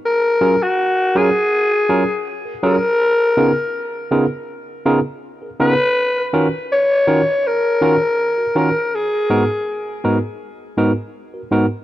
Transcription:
X:1
M:4/4
L:1/16
Q:1/4=81
K:F#
V:1 name="Alto saxophone"
A3 F3 G6 z2 A2- | A6 z8 B2- | B2 z2 c4 A6 A2 | G6 z8 z2 |]
V:2 name="Tine electric piano"
z2 [F,CEGA] z3 [F,CEGA] z3 [F,CEGA] z2 [GA] [F,CEGA] z | z2 [C,B,DEGA] z3 [C,B,DEGA] z3 [C,B,DEGA] z2 [GA] [C,B,DEGA] z | z2 [D,CEFA] z3 [D,CEFA] z3 [D,CEFA] z2 [FA] [D,CEFA] z | z2 [G,,B,DFA] z3 [G,,B,DFA] z3 [G,,B,DFA] z2 [FA] [G,,B,DFA] z |]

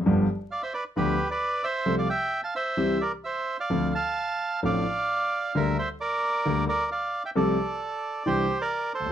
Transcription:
X:1
M:4/4
L:1/16
Q:1/4=132
K:Gdor
V:1 name="Bandoneon"
z4 [df] [ce] [=Bd]2 [GB]3 [Bd]3 [ce]2- | [ce] [df] [eg]3 [fa] [ce]4 [Bd]2 [ce]3 [df]- | [df]2 [fa]6 [df]8 | [Be]2 [ce]2 [Bd]6 [Bd]2 [df]3 [eg] |
[Ad]8 [Gc]3 [Bd]3 [Ac]2 |]
V:2 name="Grand piano" clef=bass
[G,,,G,,F,=B,DG]2 z6 [D,,D,F,B,DG]2 z6 | [C,,C,F,A,CA]2 z6 [C,,C,E,G,CG]2 z6 | [D,,D,F,CDA]2 z6 [A,,,A,,F,CDA]2 z6 | [D,,D,G,B,DA]2 z6 [D,,D,G,B,DA]2 z6 |
[C,,C,F,A,CA]2 z6 [C,,C,E,CDG]2 z4 z/2 D,,/2 _E,,/2 z/2 |]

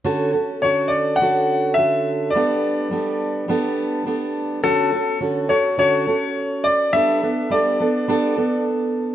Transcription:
X:1
M:4/4
L:1/8
Q:1/4=105
K:D
V:1 name="Upright piano"
z2 c d f2 e2 | d4 z4 | A2 z c c3 d | e2 d4 z2 |]
V:2 name="Steel-string acoustic guitar"
[D,CFA] [CFA] [D,CFA]2 [D,CFA]2 [D,CFA]2 | [G,B,DA]2 [G,B,DA]2 [G,B,DA]2 [G,B,DA]2 | [D,CFA] [CFA] [D,CFA] [CFA] [D,CFA] [CFA]3 | [G,B,DA] [B,DA] [G,B,DA] [B,DA] [G,B,DA] [B,DA]3 |]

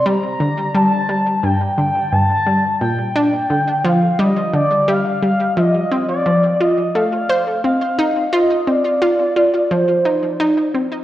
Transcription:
X:1
M:4/4
L:1/16
Q:1/4=87
K:Gm
V:1 name="Analog synth lead"
b4 a4 g4 a4 | g6 f2 e2 d2 f4 | e3 d3 e2 f4 f4 | e2 d6 c6 z2 |]
V:2 name="Synth arpeggio sound" clef=bass
G,2 D,2 G,2 G,2 G,,2 D,2 G,,2 G,2 | B,,2 D2 D,2 F,2 G,2 D,2 G,2 G,2 | F,2 C2 F,2 F2 A,2 c2 C2 E2 | F2 C2 F2 F2 F,2 E2 E2 C2 |]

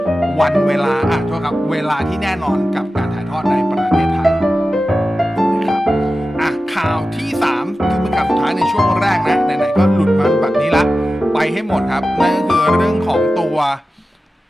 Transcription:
X:1
M:4/4
L:1/8
Q:"Swing" 1/4=124
K:Dphr
V:1 name="Upright piano"
(3e f e d B _A4 | z6 a _g | g =e d c ^c ^e a g | f4 z4 |
^f g a b c' a f d | c B c d2 z3 | z g b d' c' z c2 |]
V:2 name="Upright piano"
F,,2 [G,_A,EF] z B,,,2 [A,B,CD] z | E,,2 [G,DEF] z B,,,2 [G,DEF] z | [=E,,=E,]2 [G,D=E] z A,,,2 [G,A,^C^E] z | [D,,D,]2 [CDF] z A,,,2 [CDF] z |
[D,,^F,]2 [B,CD^F] z A,,,2 [B,CDF] z | [G,,G,]2 [A,B,FG] z [D,,D,]2 [A,B,FG] z | C,,2 [B,CDE] z [F,,A,]2 [A,EF] z |]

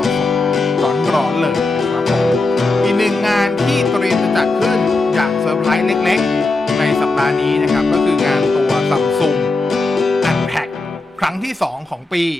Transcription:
X:1
M:4/4
L:1/8
Q:1/4=118
K:Edor
V:1 name="Steel-string acoustic guitar"
[D,G,B,G]2 [D,G,B,G] [G,B,G] [E,G,B,G]2 [E,G,B,G] [E,G,B,G] | [E,,B,,E,G,B,G] [E,G,B,G] [E,,B,,E,G,B,G] [E,G,B,G] [E,G,B,G]2 [E,,B,,E,G,B,G] [E,G,B,G] | [E,A,CF] [A,CF] [E,A,CF] [A,CF] [E,A,CF]2 [E,A,CF] [A,CF] | [D,A,DF] [A,DF] [D,A,DF] [A,DF] [D,A,DF]2 [D,A,DF] [A,DF] |
[D,G,B,G] [G,B,G] [D,G,B,G] [G,B,G] [D,G,B,G]2 [D,G,B,G] [G,B,G] | [E,,B,,E,G,B,G] z6 z |]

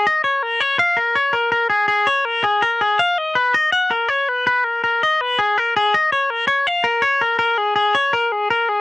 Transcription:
X:1
M:4/4
L:1/8
Q:1/4=163
K:Abdor
V:1 name="Clean electric guitar"
e d B d f B d B | B A A d B A B A | f ^d =B d ^f ^A _d B | =B ^A A ^d B _A ^A _A |
e d B d f B d B | B A A d B A B A |]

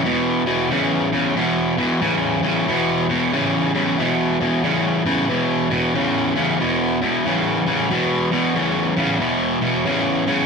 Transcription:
X:1
M:4/4
L:1/8
Q:"Swing" 1/4=92
K:Clyd
V:1 name="Overdriven electric guitar" clef=bass
[E,,B,,] [E,,B,,] [E,,^C,] [E,,C,] [E,,B,,] [E,,B,,] [E,,C,] [E,,C,] | [E,,B,,] [E,,B,,] [E,,^C,] [E,,C,] [E,,B,,] [E,,B,,] [E,,C,] [E,,C,] | [E,,B,,] [E,,B,,] [E,,^C,] [E,,C,] [E,,B,,] [E,,B,,] [E,,C,] [E,,C,] | [E,,B,,] [E,,B,,] [E,,^C,] [E,,C,] [E,,B,,] [E,,B,,] [E,,C,] [E,,C,] |]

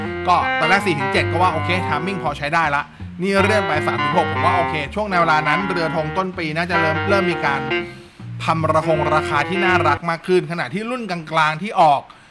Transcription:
X:1
M:3/4
L:1/8
Q:"Swing" 1/4=162
K:Cm
V:1 name="Baritone saxophone" clef=bass
F, A, C B, A, G, | F, E, D, C, =B,,2 | z6 | G,2 F, D, E, C,- |
C,2 z E, C, D, | _D,2 E, z3 | G, E, F, E,2 F, | z4 z F,- |
F,2 =E, F,2 E, |]
V:2 name="Upright bass" clef=bass
F,,2 C,,2 A,,,2 | G,,,2 G,,,2 =B,,,2 | C,, z E,,2 F,,2 | G,, z A,,2 G,,2 |
F,,2 D,,2 C,,2 | _D,,2 E,, z F,,2 | G,,2 E,,2 D,,2 | C,, z B,,,2 G,,, z |
F,,,2 =A,,, z G,,,2 |]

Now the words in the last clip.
ก็ตอนแรก4-7 ก็ว่าโอเคทามมิ่งพอใช้ได้ละ นี่เลื่อนไป 3-6ผมว่าโอเค ช่วงในเวลานั้นเรือธงต้นปีน่าจะเริ่มเริ่มมีการ ทำระคงราคาที่น่ารักมากขึ้น ขณะที่รุ่นกลางๆที่ออก